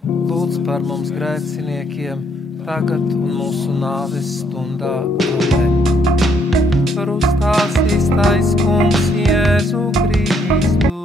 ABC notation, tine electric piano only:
X:1
M:4/4
L:1/16
Q:"Swing 16ths" 1/4=88
K:Dblyd
V:1 name="Tine electric piano"
z16 | z12 [_GB] [EG] [FA] [DF]- | [DF] z12 z3 | z16 |]
V:2 name="Tine electric piano" clef=bass
[D,F,A,CF]16 | [D,_G,A,B,F]16 | [D,F,A,CF]6 z8 [D,F,A,CF]2 | [D,_G,A,B,F]6 z8 [D,G,A,B,E]2 |]